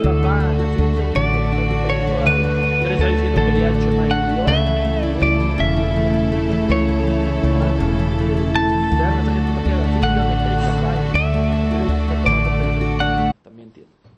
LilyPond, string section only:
\new Staff \with { instrumentName = "String section" } { \time 6/8 \key d \major \tempo 4. = 54 << { <a a'>2.~ | <a a'>2.~ | <a a'>2.~ | <a a'>2.~ |
<a a'>2.~ | <a a'>2. | } \\ { <d fis'>2.~ | <d fis'>2. | <cis e'>2.~ | <cis e'>2. |
<d fis'>2.~ | <d fis'>2. | } >> }